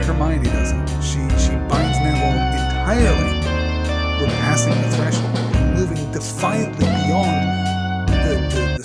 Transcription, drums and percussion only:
0.02 closed hi-hat
0.45 kick, closed hi-hat
0.87 closed hi-hat
1.29 kick, closed hi-hat
1.72 snare, closed hi-hat
2.15 closed hi-hat
2.57 closed hi-hat
2.99 kick, snare, closed hi-hat
3.42 closed hi-hat
3.84 closed hi-hat
4.28 snare
4.70 snare
4.92 snare
5.13 snare
5.34 snare
5.54 kick, closed hi-hat
5.96 closed hi-hat
6.39 closed hi-hat
6.80 snare, closed hi-hat
7.23 closed hi-hat
7.65 closed hi-hat
8.07 kick, closed hi-hat
8.50 closed hi-hat

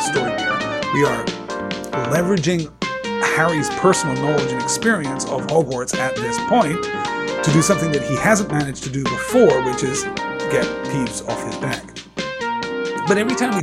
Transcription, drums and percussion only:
0.16 kick, snare, closed hi-hat
0.38 closed hi-hat
0.61 closed hi-hat
0.83 kick, closed hi-hat
1.05 closed hi-hat
1.27 snare, closed hi-hat
1.50 closed hi-hat
1.71 kick, snare
1.93 high tom
2.05 mid tom
2.15 mid tom
2.37 kick, closed hi-hat
2.59 closed hi-hat
2.82 snare, closed hi-hat
3.04 closed hi-hat
3.26 kick, closed hi-hat
3.49 closed hi-hat
3.71 snare, closed hi-hat
3.93 kick, closed hi-hat
4.16 closed hi-hat
4.38 snare, closed hi-hat
4.60 closed hi-hat
4.82 kick, snare, closed hi-hat
5.04 closed hi-hat
5.27 closed hi-hat
5.49 kick, closed hi-hat
5.71 closed hi-hat
5.93 snare, closed hi-hat
6.16 snare, closed hi-hat
6.38 kick, closed hi-hat
6.61 closed hi-hat
6.83 snare, closed hi-hat
7.05 kick, closed hi-hat
7.28 snare, closed hi-hat
7.49 snare, closed hi-hat
7.72 closed hi-hat
7.94 kick, closed hi-hat
8.16 closed hi-hat
8.38 closed hi-hat
8.60 kick, closed hi-hat
8.83 snare, closed hi-hat
9.06 snare, closed hi-hat
9.28 closed hi-hat
9.50 kick, closed hi-hat
9.73 closed hi-hat
9.95 snare, closed hi-hat
10.17 kick, closed hi-hat
10.40 closed hi-hat
10.62 snare, closed hi-hat
10.85 closed hi-hat
11.07 kick, snare, closed hi-hat
11.30 snare, closed hi-hat
11.52 snare, closed hi-hat
11.73 kick, closed hi-hat
11.96 snare, closed hi-hat
12.19 snare, closed hi-hat
12.41 closed hi-hat
12.63 kick, closed hi-hat
12.85 snare, closed hi-hat
13.07 snare, closed hi-hat
13.30 kick, closed hi-hat
13.52 closed hi-hat

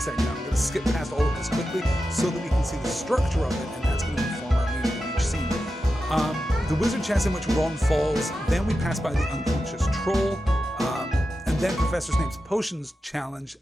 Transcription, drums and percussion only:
0.01 ride
0.18 snare, ride
0.35 ride
0.52 kick, ride
0.69 ride
0.86 snare, ride
1.03 ride
1.19 kick, ride
1.36 ride
1.52 snare, ride
1.69 ride
1.85 kick, ride
2.02 ride
2.18 snare, ride
2.35 ride
2.51 kick, ride
2.68 ride
2.84 snare, ride
3.01 ride
3.17 kick, ride
3.34 kick, ride
3.50 snare, ride
3.67 ride
3.84 kick, ride
4.01 ride
4.17 snare, ride
4.34 ride
4.51 kick, ride
4.67 ride
4.84 snare, ride
5.01 ride
5.17 kick, ride
5.34 ride
5.51 snare, ride
5.67 ride
5.84 kick, snare, ride
6.01 ride
6.17 snare, ride
6.33 ride
6.50 kick, ride
6.67 ride
6.83 snare, ride
6.99 ride
7.15 kick, snare, ride
7.32 ride
7.49 snare, ride
7.65 ride
7.82 kick, ride
7.98 ride
8.15 snare, ride
8.32 ride
8.48 kick, snare
8.70 high tom
8.80 mid tom
8.91 mid tom
9.14 kick, closed hi-hat
9.30 closed hi-hat
9.46 snare, closed hi-hat
9.63 closed hi-hat
9.80 kick, closed hi-hat
9.97 closed hi-hat
10.14 kick, snare, closed hi-hat
10.30 closed hi-hat
10.46 kick, closed hi-hat
10.63 closed hi-hat
10.80 snare, closed hi-hat
10.96 closed hi-hat
11.13 kick, closed hi-hat
11.30 closed hi-hat
11.47 kick, snare
11.58 snare
11.69 snare
11.79 kick, snare
12.12 kick, crash

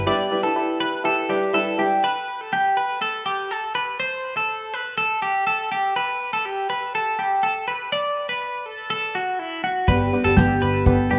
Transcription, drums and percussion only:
9.88 kick, closed hi-hat
10.13 open hi-hat
10.37 kick, snare, closed hi-hat
10.62 open hi-hat
10.86 kick, closed hi-hat
11.11 open hi-hat

